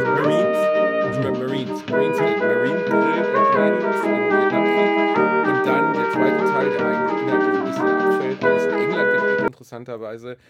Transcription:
0.04 G3 D#4 G4 A#4, snare
0.14 snare
0.24 D#2 G3 D#4 A#4 D#5, kick
0.38 snare
0.52 G3 D#4, snare
0.61 snare
0.73 A#1 G3 D#4, snare
1.00 G3 D#4, snare
1.11 snare
1.22 D#2 G3 D#4, kick
1.33 snare
1.46 G3 D#4, snare
1.56 snare
1.65 G3 D#4, snare
1.77 snare
1.88 E2 G#3 E4, kick
1.92 G#4 B4
2.15 G#3 E4 G#4, snare
2.22 E4, snare
2.36 B1 G#3 E4, snare
2.40 G#4 B4
2.65 G#3, snare
2.69 E4 G#4 B4
2.76 snare
2.86 E2 G#3 E4, kick
2.91 A#4
3.00 snare
3.12 G#3 E4 G#4, snare
3.17 B4
3.22 snare
3.34 G#3 E4 A#4 C#5, snare
3.43 snare
3.52 E2 G#3 E4 G#4 B4, kick
3.79 E4 G4, snare
3.83 G#3 A#4
3.91 snare
4.01 B1 G#3 E4 G#4, snare
4.29 G#3 D#4 E4 G4, snare
4.40 snare
4.49 E2 G#3 E4 G#4, kick
4.64 snare
4.75 G#3 E4, snare
4.85 snare
4.94 G#3 E4, snare
5.06 snare
5.14 D#2 G3 D#4 G4 A#4, kick
5.42 G3 D#4 G4, snare
5.53 snare
5.63 A#1 G3 D#4 G4 A#4, snare
5.92 G3 D#4 G4 A#4, snare
6.03 snare
6.13 D#2 G3 D#4 G#4, kick
6.26 snare
6.37 G3 D#4 G4 A#4, snare
6.48 snare
6.57 G3 D#4 G#4, snare
6.61 B4
6.70 snare
6.78 D#2 G3 D#4 G4 A#4, kick
6.92 snare
7.06 G3 D#4 E4 G#4, snare
7.16 snare
7.25 A#1 G3 D#4, snare
7.31 G4
7.39 snare
7.53 C#4 D#4, snare
7.58 G3 E4
7.64 snare
7.75 D#2 D#4, kick
7.80 G3 G4
7.86 snare
7.98 D#4, snare
8.03 G3
8.10 snare
8.20 G3 D#4, snare
8.29 snare
8.40 E2 E4 G#4 B4, kick
8.46 G#3
8.68 G#3 E4, snare
8.73 G#4
8.78 snare
8.89 B1 E4 G#4, snare
8.94 G#3 B4
9.15 E4, snare
9.20 G#3 G#4 B4
9.26 snare
9.38 E2 G#3 E4, kick
9.43 A#4

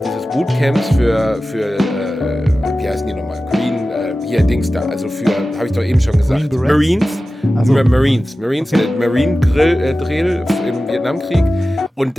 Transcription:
Already playing: A3 E4 G#4 B4 C#5 E5 F#5
0.04 F#5 G#5 A5, shaker
0.30 F#5, shaker
0.47 B2 A5, closed hi-hat, shaker
0.50 shaker
0.74 C#5 E5, snare, shaker
0.90 B1 D3 A3 C#4, kick, shaker
1.18 shaker
1.35 shaker
1.62 shaker
1.77 B3 B4, snare, shaker
2.06 shaker
2.21 D2 D3 A3 D4 C#5 D5
2.47 kick, shaker
2.63 F#4 F#5, shaker
2.92 shaker
3.08 shaker
3.34 shaker
3.51 E4 E5, snare, shaker
3.77 shaker
3.94 D4 D5
4.20 shaker
4.38 E2 F#3 A3 D4, kick, shaker
4.64 shaker
4.76 D5
4.81 C#4 C#5, shaker
5.08 shaker
5.24 D4 D5, snare, shaker
5.52 shaker
5.70 F#2
5.94 kick, shaker
6.12 kick, shaker
6.38 shaker
6.56 E2, shaker
6.82 shaker
7.00 snare, shaker
7.26 shaker
7.43 A2 F#3 B3 C#4
7.70 shaker
7.86 kick, shaker
8.14 shaker
8.31 shaker
8.57 shaker
8.72 B3 B4, snare, shaker
9.01 shaker
9.16 E2 D4 D5
9.42 kick, shaker
9.59 F#4 F#5, shaker
9.87 shaker
10.04 shaker
10.30 shaker
10.47 E4 E5, snare, shaker
10.74 shaker
10.89 C#4 C#5
11.17 shaker
11.34 F#2 E4 E5, kick, shaker
11.61 shaker
11.78 F#4 F#5, shaker

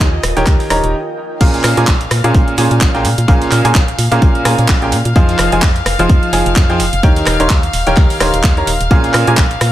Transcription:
Already playing: F4 A#4 D#5 D#6
0.00 D#2, kick, snare, closed hi-hat
0.23 D#1, cross-stick, closed hi-hat, open hi-hat
0.37 D#1 D#3 D#4 G4 A#4 C#5 G5, snare, closed hi-hat
0.46 D#2, kick, clap, closed hi-hat
0.60 open hi-hat
0.70 D#1 D#3 D#4 G4 A#4 C#5 A#5, cross-stick, closed hi-hat, open hi-hat
0.84 D#1, closed hi-hat
1.41 A#1 A#2 C#4 F4 G#4 A#4 F5 F6, kick, closed hi-hat, crash
1.54 snare, closed hi-hat
1.64 A#2, cross-stick, snare, clap, closed hi-hat, open hi-hat
1.77 A#2 C#4 F4 G#4 A#4 G#5, closed hi-hat
1.87 A#1, kick, snare, clap, open hi-hat
2.01 closed hi-hat
2.11 A#2, cross-stick, snare, closed hi-hat, open hi-hat
2.24 A#2 C#4 F4 G#4 A#4 F5, closed hi-hat
2.34 A#1, kick, closed hi-hat
2.48 closed hi-hat
2.58 A#2 C#4 F4 G#4 A#4 G#5, closed hi-hat, open hi-hat
2.71 A#2, closed hi-hat
2.81 A#1, kick, snare, clap, closed hi-hat
2.94 A#2 C#4 F4 G#4 A#4 G5, snare, closed hi-hat
3.05 A#2, closed hi-hat, open hi-hat
3.18 A#2, closed hi-hat
3.28 A#1 A#2 C#4 F4 G#4 A#4 F5, kick, closed hi-hat
3.42 snare, closed hi-hat
3.51 A#2, clap, closed hi-hat, open hi-hat
3.65 A#2 C#4 F4 G#4 A#4 G#5, closed hi-hat
3.75 A#1, kick, snare, clap, closed hi-hat
3.88 closed hi-hat
3.98 A#2, closed hi-hat, open hi-hat
4.11 A#2 C#4 F4 G#4 A#4 F5, snare, closed hi-hat
4.22 A#1, kick, closed hi-hat
4.35 closed hi-hat
4.45 A#2 C#4 F4 G#4 A#4 G#5, cross-stick, closed hi-hat, open hi-hat
4.58 A#2, closed hi-hat
4.68 A#1, kick, snare, clap, closed hi-hat
4.82 A#2 C#4 F4 G#4 A#4 G5, closed hi-hat
4.92 A#2, closed hi-hat, open hi-hat
5.05 A#2, closed hi-hat
5.16 F2 F3 D#4 F4 G#4 C5 F5, kick, closed hi-hat
5.29 snare, closed hi-hat
5.39 F1, cross-stick, snare, clap, closed hi-hat, open hi-hat
5.52 F1 F3 D#4 F4 G#4 C5 G#5, closed hi-hat
5.62 F2, kick, snare, clap, open hi-hat
5.76 closed hi-hat
5.86 F1, cross-stick, snare, closed hi-hat, open hi-hat
5.99 F1 F3 D#4 F4 G#4 C5 F5, closed hi-hat
6.09 F2, kick, closed hi-hat
6.23 closed hi-hat
6.33 F1 F3 D#4 F4 G#4 C5 G#5, closed hi-hat, open hi-hat
6.46 F1, closed hi-hat
6.56 F2, kick, snare, clap, closed hi-hat
6.70 F3 D#4 F4 G#4 C5 G5, snare, closed hi-hat
6.80 F1, closed hi-hat, open hi-hat
6.93 F1, closed hi-hat
7.03 D#2 D#3 D#4 G4 A#4 C#5 G5, kick, closed hi-hat
7.16 snare, closed hi-hat
7.26 D#1, cross-stick, clap, closed hi-hat, open hi-hat
7.40 D#1 D#3 D#4 G4 A#4 C#5 C6, closed hi-hat
7.50 D#2, kick, snare, clap, closed hi-hat
7.63 closed hi-hat
7.73 D#1, closed hi-hat, open hi-hat
7.87 D#1 D#3 D#4 G4 A#4 C#5 G5, snare, closed hi-hat
7.97 D#2, kick, snare, clap, closed hi-hat
8.10 open hi-hat
8.20 D#1 D#3 D#4 G4 A#4 C#5 C6, cross-stick, snare, open hi-hat
8.34 D#1, closed hi-hat
8.43 D#2, kick, snare, clap, closed hi-hat
8.57 D#3 D#4 G4 A#4 C#5 A#5, closed hi-hat
8.67 D#1, closed hi-hat, open hi-hat
8.81 D#1, closed hi-hat
8.91 A#1 A#2 C#4 F4 G#4 A#4 F5, kick, closed hi-hat
9.04 snare, closed hi-hat
9.14 A#2, cross-stick, snare, clap, closed hi-hat, open hi-hat
9.27 A#2 C#4 F4 G#4 A#4 G#5, closed hi-hat
9.37 A#1, kick, snare, clap, open hi-hat
9.51 closed hi-hat
9.61 A#2, cross-stick, snare, closed hi-hat, open hi-hat

